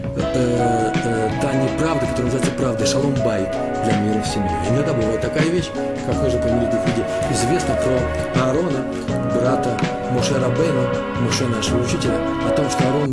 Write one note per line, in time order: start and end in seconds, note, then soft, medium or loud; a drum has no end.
0.00 0.11 B2 medium
0.00 0.12 F#3 medium
0.00 0.13 C#4 medium
0.00 0.13 A#4 medium
0.00 0.14 C#5 medium
0.04 0.18 C2 medium
0.04 floor tom medium
0.19 0.70 C#2 loud
0.19 0.53 C#3 medium
0.19 2.77 C#3 medium
0.19 0.54 G#3 medium
0.19 6.09 B3 medium
0.19 2.77 C#4 medium
0.19 0.55 E4 medium
0.19 2.77 E4 medium
0.19 0.55 B4 medium
0.19 0.35 E5 loud
0.19 kick loud
0.19 crash medium
0.19 shaker medium
0.23 0.56 E5 medium
0.41 closed hi-hat soft
0.41 shaker soft
0.55 1.94 C#3 medium
0.55 1.94 G#3 medium
0.55 0.64 D#4 medium
0.55 1.95 B4 medium
0.55 1.27 F#5 loud
0.55 closed hi-hat medium
0.60 1.96 D#5 medium
0.64 1.98 E4 medium
0.79 muted fingered electric bass stroke soft
0.79 closed hi-hat soft
0.79 shaker soft
0.94 finger snap medium
0.94 snare loud
0.94 closed hi-hat medium
0.94 shaker medium
1.15 shaker soft
1.30 1.62 B1 medium
1.30 1.71 G#5 loud
1.30 kick medium
1.30 closed hi-hat medium
1.34 snare soft
1.53 closed hi-hat soft
1.53 shaker medium
1.67 2.00 C#2 medium
1.67 2.46 E5 loud
1.67 closed hi-hat medium
1.67 shaker medium
1.91 shaker soft
2.04 2.24 C#2 medium
2.04 kick medium
2.04 closed hi-hat medium
2.04 shaker soft
2.26 kick medium
2.26 closed hi-hat soft
2.26 shaker soft
2.42 3.01 C#5 loud
2.42 finger snap medium
2.42 snare loud
2.42 closed hi-hat medium
2.42 shaker medium
2.63 kick loud
2.63 closed hi-hat soft
2.63 shaker soft
2.77 3.47 B2 medium
2.77 6.09 D#3 medium
2.77 6.09 G#3 medium
2.77 3.47 B3 medium
2.77 3.48 C#4 medium
2.77 3.49 G#4 medium
2.77 closed hi-hat medium
2.77 shaker medium
2.81 3.62 B1 medium
2.81 3.49 C#5 medium
3.00 snare soft
3.00 closed hi-hat soft
3.00 shaker medium
3.16 3.58 E5 loud
3.16 kick loud
3.16 closed hi-hat medium
3.16 shaker medium
3.38 shaker soft
3.52 4.90 B2 medium
3.52 4.91 B3 medium
3.52 4.91 C#4 medium
3.52 4.92 G#4 medium
3.52 closed hi-hat medium
3.56 4.93 D#5 medium
3.56 4.31 F#5 loud
3.74 muted fingered electric bass stroke soft
3.74 closed hi-hat soft
3.74 shaker medium
3.90 finger snap medium
3.90 snare loud
3.90 closed hi-hat medium
3.90 shaker medium
4.11 closed hi-hat soft
4.11 shaker soft
4.26 4.59 C#2 medium
4.26 4.67 G#5 loud
4.26 kick medium
4.26 closed hi-hat medium
4.48 closed hi-hat medium
4.48 shaker soft
4.64 4.97 B1 medium
4.64 5.39 D#5 loud
4.64 closed hi-hat medium
4.64 shaker medium
4.86 closed hi-hat soft
4.86 shaker soft
5.01 5.20 C#2 medium
5.01 kick medium
5.01 closed hi-hat medium
5.01 shaker soft
5.22 kick loud
5.22 closed hi-hat soft
5.22 shaker soft
5.38 5.93 C#5 medium
5.38 finger snap medium
5.38 snare loud
5.38 closed hi-hat medium
5.38 shaker medium
5.58 kick loud
5.58 closed hi-hat soft
5.58 shaker medium
5.73 6.09 B2 medium
5.73 6.09 B3 medium
5.73 6.09 C#4 medium
5.73 6.10 G#4 medium
5.73 closed hi-hat medium
5.73 shaker medium
5.78 6.11 F#5 medium
5.96 snare soft
5.96 closed hi-hat soft
5.96 shaker medium
6.10 6.62 D#2 loud
6.10 6.45 D#3 medium
6.10 9.06 D#3 medium
6.10 6.46 A#3 medium
6.10 6.47 C#4 medium
6.10 9.06 C#4 medium
6.10 6.47 F#4 medium
6.10 9.06 F#4 medium
6.10 kick loud
6.10 closed hi-hat medium
6.10 shaker medium
6.14 9.06 A#3 medium
6.14 6.48 D#5 medium
6.14 6.53 D#5 loud
6.34 shaker soft
6.48 7.86 D#3 medium
6.48 7.87 A#3 medium
6.48 7.87 C#4 medium
6.48 7.88 F#4 medium
6.48 closed hi-hat medium
6.52 7.27 E5 loud
6.52 7.89 F#5 medium
6.71 muted fingered electric bass stroke soft
6.71 closed hi-hat soft
6.71 shaker soft
6.86 finger snap medium
6.86 snare loud
6.86 closed hi-hat medium
6.86 shaker medium
7.08 closed hi-hat soft
7.08 shaker soft
7.21 7.63 C#2 medium
7.21 7.63 F#5 medium
7.21 kick medium
7.21 snare soft
7.21 closed hi-hat medium
7.44 closed hi-hat soft
7.44 shaker medium
7.60 7.93 D#2 loud
7.60 8.28 D#5 loud
7.60 closed hi-hat loud
7.60 shaker medium
7.82 closed hi-hat soft
7.82 shaker soft
7.97 8.16 D#2 loud
7.97 kick medium
7.97 closed hi-hat medium
7.97 shaker medium
8.18 kick medium
8.18 closed hi-hat soft
8.18 shaker soft
8.28 8.37 D#5 medium
8.34 8.93 C#5 medium
8.34 finger snap medium
8.34 snare loud
8.34 closed hi-hat medium
8.34 shaker medium
8.54 kick loud
8.54 shaker medium
8.69 9.05 D#3 medium
8.69 9.06 A#3 medium
8.69 9.06 C#4 medium
8.69 closed hi-hat medium
8.69 shaker soft
8.74 9.07 F#4 medium
8.74 9.08 D#5 medium
8.92 snare soft
8.92 closed hi-hat medium
8.92 shaker medium
9.06 9.59 B1 loud
9.06 9.42 B2 medium
9.06 12.02 G#3 medium
9.06 9.42 B3 medium
9.06 12.02 B3 medium
9.06 9.43 C#4 medium
9.06 13.06 C#4 medium
9.06 9.43 G#4 medium
9.06 9.49 D#5 loud
9.06 kick loud
9.06 closed hi-hat medium
9.06 shaker medium
9.11 9.44 D#5 medium
9.30 closed hi-hat soft
9.30 shaker soft
9.44 10.83 C#3 medium
9.44 10.83 B3 medium
9.44 10.84 C#4 medium
9.44 10.85 G#4 medium
9.44 10.22 F#5 loud
9.44 closed hi-hat medium
9.49 9.55 D5 medium
9.55 10.88 D#5 medium
9.67 muted fingered electric bass stroke soft
9.67 closed hi-hat soft
9.67 shaker medium
9.82 finger snap medium
9.82 snare loud
9.82 closed hi-hat medium
9.82 shaker medium
10.03 closed hi-hat soft
10.03 shaker soft
10.18 10.51 A#1 loud
10.18 11.68 C#5 medium
10.18 kick medium
10.18 closed hi-hat medium
10.40 closed hi-hat soft
10.40 shaker medium
10.56 10.76 B1 medium
10.56 closed hi-hat medium
10.56 shaker medium
10.80 10.92 B1 medium
10.80 shaker soft
10.93 kick medium
10.93 closed hi-hat medium
10.93 shaker soft
11.14 11.30 A#1 medium
11.14 kick medium
11.14 closed hi-hat soft
11.14 shaker soft
11.32 11.50 G#1 loud
11.32 finger snap medium
11.32 snare medium
11.32 shaker medium
11.53 shaker medium
11.66 12.01 B2 medium
11.66 12.02 B3 medium
11.66 12.03 C#4 medium
11.66 12.03 G#4 medium
11.66 mid tom loud
11.66 shaker soft
11.70 11.87 G#1 medium
11.70 12.04 D#5 medium
11.89 12.04 B1 medium
11.89 floor tom loud
11.89 shaker medium
12.04 12.55 C#2 loud
12.04 12.39 C#3 medium
12.04 13.06 C#3 medium
12.04 13.06 B3 medium
12.04 12.39 C#4 medium
12.04 13.06 E4 medium
12.04 12.40 E4 medium
12.04 12.41 B4 medium
12.04 12.46 E5 medium
12.04 kick loud
12.04 closed hi-hat medium
12.04 shaker medium
12.09 12.41 E5 medium
12.27 shaker soft
12.41 13.06 C#3 medium
12.41 13.06 C#4 medium
12.41 13.06 E4 medium
12.41 13.06 F#5 loud
12.41 closed hi-hat medium
12.45 13.06 B4 medium
12.45 13.06 C#5 medium
12.64 muted fingered electric bass stroke soft
12.64 closed hi-hat medium
12.64 shaker soft
12.79 finger snap medium
12.79 snare loud
12.79 closed hi-hat medium
12.79 shaker medium
13.00 closed hi-hat soft
13.00 shaker soft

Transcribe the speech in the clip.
э, э, та неправда, которая называется правдой, шалом байт для мира в семье. Иногда бывает такая вещь, как нужно помирить двух людей. Известно про Аарона, брата Моше Рабейну, Моше нашего учителя, о том, что Аарон